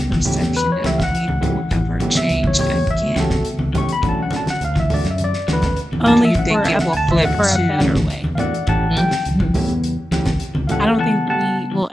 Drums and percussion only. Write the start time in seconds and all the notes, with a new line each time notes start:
0.12 kick, snare, high conga
0.25 open hi-hat, low conga
0.42 snare, closed hi-hat
0.56 closed hi-hat
0.84 snare, closed hi-hat, high conga
1.00 kick, snare, closed hi-hat
1.15 closed hi-hat
1.28 high conga
1.43 closed hi-hat, high conga, low conga
1.71 kick, closed hi-hat
2.00 closed hi-hat, high conga
2.15 snare, closed hi-hat, high conga
2.29 closed hi-hat
2.44 kick, high conga
2.58 open hi-hat, low conga
2.87 kick, closed hi-hat
3.16 snare, closed hi-hat, high conga
3.30 kick, snare, low conga
3.45 closed hi-hat
3.59 high conga
3.75 closed hi-hat, high conga, low conga
3.89 closed hi-hat
4.03 kick, closed hi-hat
4.31 snare, closed hi-hat, high conga
4.46 snare, closed hi-hat, high conga
4.61 closed hi-hat
4.75 kick, snare, high conga
4.90 open hi-hat, low conga
5.05 snare, closed hi-hat
5.18 closed hi-hat, high conga
5.33 snare
5.48 snare, closed hi-hat, high conga
5.62 kick, snare, closed hi-hat, low conga
5.77 closed hi-hat
5.93 high conga
6.06 closed hi-hat, low conga
6.34 kick, closed hi-hat
6.64 snare, closed hi-hat, high conga
6.79 snare, closed hi-hat, high conga
6.93 closed hi-hat
7.09 kick, high conga
7.21 open hi-hat, low conga
7.51 closed hi-hat, high conga
7.80 snare, closed hi-hat, high conga
7.96 kick, snare, low conga
8.10 closed hi-hat
8.24 high conga
8.38 closed hi-hat, low conga
8.54 closed hi-hat
8.67 kick, closed hi-hat
8.97 closed hi-hat, high conga
9.11 snare, closed hi-hat
9.25 closed hi-hat
9.40 kick, high conga
9.54 open hi-hat, low conga
9.68 closed hi-hat
9.84 closed hi-hat
10.12 snare, closed hi-hat, high conga
10.26 kick, snare, closed hi-hat, low conga
10.40 closed hi-hat
10.55 high conga
10.69 closed hi-hat, low conga